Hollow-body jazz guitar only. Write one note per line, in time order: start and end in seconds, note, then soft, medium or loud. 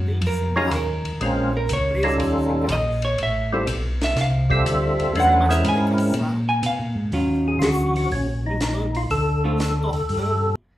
0.27 0.57 A#4 medium
0.57 0.72 G#4 medium
0.75 1.52 A#4 medium
1.57 1.71 A#4 medium
1.73 2.51 C#5 medium
2.72 3.03 D#5 medium
3.05 3.19 C#5 medium
3.23 3.99 E5 medium
4.04 4.18 E5 medium
4.21 4.98 F5 medium
5.20 5.50 F#5 loud
5.51 5.65 E5 medium
5.69 6.46 G#5 medium
6.49 6.64 G#5 medium
6.66 7.04 F5 medium
7.13 8.52 F#3 medium
7.13 8.52 C#4 medium
7.13 8.52 F4 medium
9.44 9.58 D3 medium
9.44 9.59 A3 medium
9.44 9.59 C4 medium
9.44 9.59 F4 medium